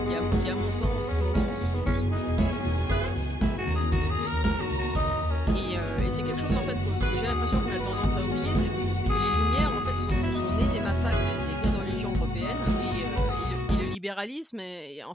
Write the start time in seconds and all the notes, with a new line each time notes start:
Already playing: G#1 D#3 F#3 G#3 B3 D#4 F#4 G4 G#4 F#5
0.05 G#3, open hi-hat, tambourine, muted conga, high conga
0.20 F#1, closed hi-hat, tambourine
0.32 F#3, kick, snare, tambourine
0.45 closed hi-hat, high conga
0.56 F#1 F#3, open hi-hat, tambourine, muted conga, low conga
0.69 G#3, closed hi-hat, tambourine, high conga
0.81 G#1 B3, kick, closed hi-hat, tambourine, muted conga
0.98 closed hi-hat
1.08 D#2 C#4, open hi-hat, tambourine
1.21 B3, closed hi-hat, tambourine
1.34 C#4, kick, snare, tambourine
1.47 C#4, closed hi-hat, tambourine, high conga, low conga
1.61 F1, open hi-hat, muted conga
1.74 B3, closed hi-hat, high conga
1.85 F#1 E3 F#3 B3 C#4 E4 F#4 G#4 G#5, kick, closed hi-hat, tambourine
2.01 closed hi-hat
2.12 D#4 E4 G#4 B4, open hi-hat, tambourine, high conga
2.25 E1 G#4 B4 D#5, closed hi-hat
2.37 E4 G#4 C#5, kick, snare, tambourine
2.51 C#4, closed hi-hat, high conga
2.64 E1, open hi-hat, tambourine, muted conga, low conga
2.78 closed hi-hat, tambourine, high conga
2.90 F#1 E4 G#4 B4, kick, closed hi-hat, tambourine, muted conga
3.03 closed hi-hat
3.15 C#2, open hi-hat, tambourine, muted conga
3.30 closed hi-hat, tambourine
3.41 E4, kick, snare, tambourine
3.54 closed hi-hat, tambourine, high conga, low conga
3.58 F#4
3.66 D#2 D#3 A#3 C#4 F#4 A#4 A#5, open hi-hat, muted conga
3.76 G#4
3.81 closed hi-hat, tambourine, high conga
3.92 F#4, kick, closed hi-hat, tambourine
4.06 G#4, closed hi-hat
4.19 open hi-hat, tambourine, high conga
4.27 A#4
4.32 D#2, closed hi-hat, tambourine
4.43 A#4, kick, snare, tambourine, muted conga
4.57 F#4, closed hi-hat, high conga
4.69 C#2, open hi-hat, tambourine, muted conga, low conga
4.79 F#4
4.83 closed hi-hat, high conga
4.95 C#2 D#4, kick, closed hi-hat, tambourine
5.09 closed hi-hat
5.21 D#2, open hi-hat, tambourine
5.31 C#4
5.35 closed hi-hat, tambourine
5.46 D#4 G#4 G#5, kick, snare, tambourine, muted conga
5.60 closed hi-hat, tambourine, high conga, low conga
5.72 G1, open hi-hat, muted conga
5.82 C#4
5.86 closed hi-hat, high conga
5.96 G#1 D#3 G#3 B3 F#4 F#5, kick, closed hi-hat, tambourine, muted conga
6.13 closed hi-hat
6.24 F#4 G#4 B4, open hi-hat, tambourine, high conga
6.33 F#4
6.38 F#1 G#4 B4 D#5, closed hi-hat
6.49 F#4 A#4 C#5, kick, snare, tambourine, muted conga
6.63 closed hi-hat, high conga
6.74 F#1, open hi-hat, tambourine, muted conga, low conga
6.87 closed hi-hat, high conga
7.00 G#1 F#4 G#4 B4, kick, closed hi-hat, tambourine, muted conga
7.15 closed hi-hat
7.26 D#2 G#4, open hi-hat, tambourine, muted conga
7.41 closed hi-hat
7.52 kick, snare, tambourine
7.66 F#4, closed hi-hat, tambourine, high conga, low conga
7.78 G1 B4, open hi-hat
7.91 G#4, closed hi-hat, tambourine, high conga
8.03 G#1 D#3 G#3 B3 D#4 G4, kick, closed hi-hat, tambourine
8.12 G#4
8.17 F#4, closed hi-hat
8.30 C#4, open hi-hat, tambourine, muted conga, high conga
8.43 F#1 D#4, closed hi-hat, tambourine
8.55 F#4, kick, snare, tambourine
8.68 closed hi-hat, high conga
8.81 F#1, open hi-hat, tambourine, muted conga, low conga
8.94 closed hi-hat, high conga
9.06 G#1 G#4, kick, closed hi-hat, tambourine, muted conga
9.20 closed hi-hat
9.32 D#2, open hi-hat, tambourine, muted conga
9.46 closed hi-hat, tambourine
9.58 kick, snare, tambourine
9.72 closed hi-hat, tambourine, high conga, low conga
9.84 F1 G#4, open hi-hat
9.98 closed hi-hat, tambourine, high conga
10.09 F#1 E3 G#3 B3 E4 F#4 E5, kick, closed hi-hat, tambourine
10.23 E4, closed hi-hat
10.35 D#4 E4 G#4 B4, open hi-hat, tambourine, muted conga, high conga
10.48 E1 G#4 B4 D#5, closed hi-hat, tambourine
10.60 D#4 E4 G#4 C#5, kick, snare, tambourine
10.74 E4, closed hi-hat, high conga
10.85 E1 C#4, open hi-hat, tambourine, muted conga, low conga
11.00 closed hi-hat, high conga
11.12 F#1 E4 G#4 B4 G#5, kick, closed hi-hat, tambourine
11.26 closed hi-hat
11.37 C#2, open hi-hat, tambourine, muted conga
11.52 closed hi-hat
11.64 kick, snare, tambourine
11.77 closed hi-hat, tambourine, high conga, low conga
11.87 G#1 B2 G#3 A#3 F#4 F#5, open hi-hat, muted conga
12.03 closed hi-hat, tambourine, high conga
12.15 kick, closed hi-hat, tambourine
12.28 closed hi-hat
12.40 D#4, open hi-hat, tambourine, muted conga, high conga
12.55 B1, closed hi-hat
12.66 kick, snare, tambourine, muted conga
12.80 closed hi-hat, high conga
12.91 G#1 F#4, open hi-hat, tambourine, low conga
13.05 closed hi-hat, high conga
13.16 G#1 B4, kick, closed hi-hat, tambourine
13.29 G#4, closed hi-hat
13.43 B1, open hi-hat, tambourine
13.56 F#4, closed hi-hat
13.68 D#4, kick, snare, tambourine
13.81 F#4, closed hi-hat, tambourine, high conga, low conga